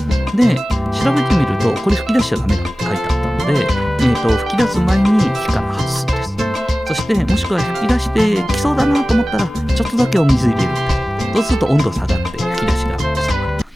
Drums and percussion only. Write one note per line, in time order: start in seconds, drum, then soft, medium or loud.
0.11 kick medium
0.11 closed hi-hat soft
0.11 shekere medium
0.27 cross-stick medium
0.27 low agogo medium
0.41 closed hi-hat soft
0.41 shekere medium
0.57 closed hi-hat soft
0.70 kick medium
0.70 cross-stick medium
0.70 closed hi-hat soft
0.70 high conga medium
0.70 low agogo medium
0.70 shekere medium
0.86 high conga medium
1.00 closed hi-hat soft
1.00 low conga medium
1.00 shekere medium
1.16 closed hi-hat soft
1.16 shekere soft
1.30 kick medium
1.30 cross-stick medium
1.30 closed hi-hat soft
1.30 low agogo medium
1.30 shekere medium
1.60 closed hi-hat soft
1.60 high conga medium
1.60 shekere medium
1.76 cross-stick medium
1.76 closed hi-hat soft
1.76 low agogo medium
1.76 shekere soft
1.89 kick medium
1.89 closed hi-hat soft
1.89 shekere medium
2.19 cross-stick medium
2.19 closed hi-hat soft
2.19 low conga medium
2.19 low agogo medium
2.19 shekere medium
2.36 closed hi-hat medium
2.36 high conga medium
2.49 kick medium
2.49 closed hi-hat soft
2.49 shekere medium
2.65 cross-stick medium
2.65 low agogo medium
2.79 closed hi-hat medium
2.79 shekere loud
2.96 closed hi-hat soft
3.09 kick medium
3.09 cross-stick medium
3.09 closed hi-hat soft
3.09 high conga medium
3.09 low agogo medium
3.09 shekere medium
3.24 high conga medium
3.38 closed hi-hat medium
3.38 low conga medium
3.56 closed hi-hat medium
3.56 shekere soft
3.69 kick medium
3.69 cross-stick medium
3.69 closed hi-hat soft
3.69 low agogo medium
3.69 shekere medium
3.99 closed hi-hat medium
3.99 high conga medium
3.99 shekere medium
4.15 cross-stick medium
4.15 closed hi-hat soft
4.15 low agogo medium
4.15 shekere soft
4.28 kick medium
4.28 closed hi-hat soft
4.28 shekere medium
4.58 cross-stick medium
4.58 closed hi-hat soft
4.58 low conga medium
4.58 low agogo medium
4.58 shekere loud
4.74 closed hi-hat soft
4.74 high conga medium
4.88 kick medium
4.88 closed hi-hat soft
4.88 shekere medium
5.05 cross-stick medium
5.05 low agogo medium
5.19 closed hi-hat soft
5.19 shekere loud
5.35 closed hi-hat soft
5.48 kick medium
5.48 cross-stick medium
5.48 closed hi-hat soft
5.48 high conga medium
5.48 low agogo medium
5.48 shekere medium
5.79 closed hi-hat soft
5.79 low conga medium
5.79 shekere medium
5.95 closed hi-hat soft
5.95 shekere soft
6.08 kick medium
6.08 cross-stick medium
6.08 closed hi-hat soft
6.08 low agogo medium
6.08 shekere medium
6.38 closed hi-hat soft
6.38 high conga medium
6.38 shekere medium
6.54 cross-stick medium
6.54 closed hi-hat soft
6.54 low agogo medium
6.54 shekere soft
6.68 kick medium
6.68 closed hi-hat soft
6.68 shekere medium
6.98 cross-stick medium
6.98 closed hi-hat soft
6.98 low conga medium
6.98 low agogo medium
6.98 shekere medium
7.14 closed hi-hat medium
7.14 high conga medium
7.28 kick medium
7.28 closed hi-hat soft
7.28 shekere medium
7.44 cross-stick medium
7.44 low agogo medium
7.59 closed hi-hat soft
7.59 low conga medium
7.59 shekere loud
7.75 closed hi-hat soft
7.89 kick medium
7.89 cross-stick medium
7.89 closed hi-hat soft
7.89 high conga medium
7.89 low agogo medium
7.89 shekere medium
8.06 high conga medium
8.19 closed hi-hat soft
8.19 low conga medium
8.19 shekere medium
8.36 closed hi-hat medium
8.36 shekere soft
8.49 kick medium
8.49 cross-stick medium
8.49 closed hi-hat medium
8.49 low agogo medium
8.49 shekere medium
8.79 closed hi-hat soft
8.79 high conga medium
8.79 shekere medium
8.95 cross-stick medium
8.95 closed hi-hat soft
8.95 low agogo medium
9.09 kick medium
9.09 closed hi-hat soft
9.09 low conga medium
9.09 shekere medium
9.39 cross-stick medium
9.39 closed hi-hat medium
9.39 low conga medium
9.39 low agogo medium
9.39 shekere loud
9.55 closed hi-hat medium
9.55 high conga medium
9.69 kick medium
9.69 closed hi-hat soft
9.69 shekere medium
9.85 cross-stick medium
9.85 low agogo medium
9.99 closed hi-hat medium
9.99 shekere loud
10.16 closed hi-hat soft
10.29 kick medium
10.29 cross-stick medium
10.29 closed hi-hat soft
10.29 high conga medium
10.29 low agogo medium
10.29 shekere medium
10.45 high conga medium
10.59 closed hi-hat soft
10.59 low conga medium
10.59 shekere medium
10.75 closed hi-hat soft
10.75 shekere soft
10.89 kick medium
10.89 cross-stick medium
10.89 closed hi-hat soft
10.89 low agogo medium
10.89 shekere medium
11.20 closed hi-hat soft
11.20 high conga medium
11.20 shekere medium
11.36 cross-stick medium
11.36 closed hi-hat soft
11.36 low agogo medium
11.36 shekere soft
11.49 kick medium
11.49 closed hi-hat soft
11.49 shekere medium
11.79 cross-stick medium
11.79 closed hi-hat soft
11.79 low conga medium
11.79 low agogo medium
11.79 shekere loud
11.95 closed hi-hat soft
11.95 high conga medium
12.09 kick medium
12.09 closed hi-hat soft
12.09 shekere medium
12.25 cross-stick medium
12.25 low agogo medium
12.39 closed hi-hat soft
12.39 shekere loud
12.54 closed hi-hat soft
12.68 kick medium
12.68 cross-stick medium
12.68 closed hi-hat soft
12.68 high conga medium
12.68 low agogo medium
12.68 shekere medium
12.86 high conga medium
12.99 closed hi-hat soft
12.99 low conga medium
12.99 shekere medium
13.15 closed hi-hat medium
13.15 shekere soft
13.28 kick medium
13.28 cross-stick medium
13.28 closed hi-hat soft
13.28 low agogo medium
13.28 shekere medium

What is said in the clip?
で調べてみるとこれ吹き出しちゃダメだって書いてあったので、えーと、吹き出す前に火から外すんです。そしてもしくは吹き出してきそうだなと思ったらちょっとだけお水入れるんです。そうすると温度下がって吹き出しが収まる。